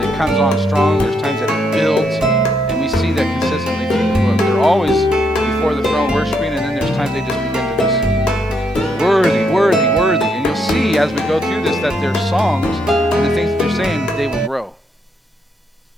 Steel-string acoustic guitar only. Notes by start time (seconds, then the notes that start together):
0.02 D3 G3 A#3 D4 A4
0.26 A#3 D4 A4
0.51 muted steel-string acoustic guitar stroke
0.75 A#3 D4 A4
0.99 D3 G3 D4 A4
1.48 E3 A3 C#4 E4
1.97 E3 A3 C#4 E4
2.21 A3 C#4 E4
2.45 muted steel-string acoustic guitar stroke
2.69 A#3 C4 E4
2.93 C3 E3 A#3 C4 E4
3.42 C3 F3 A3 C4 F4
3.66 A3 C4 F4
3.91 C3 F3 A3 C4 F4
4.39 muted steel-string acoustic guitar stroke
4.63 G3 D4 G4
4.87 D3 G3 D4 G4
5.11 G3 D4 G4
5.35 D3 A3 C4 F4
5.59 A3 C4 F4
5.84 D3 A3 C4 F4
6.32 muted steel-string acoustic guitar stroke
6.57 A#3 D4 G4
6.81 D3 F3 A#3 D4 G4
7.06 A#3 D4 G4
7.29 C3 G3 A#3 E4 G4
7.54 A#3 E4 G4
7.78 C3 G3 A#3 E4 G4
8.27 muted steel-string acoustic guitar stroke
8.50 G3 B3 G4
8.75 D3 G3 B3 G4
8.99 G3 B3 G4
9.23 E3 A3 C#4 E4
9.47 A3 C#4 E4
9.71 E3 A3 C#4 E4
10.21 muted steel-string acoustic guitar stroke
10.45 A3 C#4 E4
10.69 E3 A3 C#4 E4
10.93 A3 C#4 E4
11.17 F3 G3 C4 F4
11.42 G3 C4 F4
11.65 F3 G3 C4 F4
12.14 muted steel-string acoustic guitar stroke
12.38 A#3 D4 G4
12.62 D3 F3 A#3 D4 G4
12.86 A#3 D4 G4
13.11 B2 E3 G#3 B3 E4
13.35 G#3 B3 E4
13.59 B2 E3 G#3 B3 E4
14.08 muted steel-string acoustic guitar stroke
14.31 A3 D4 E4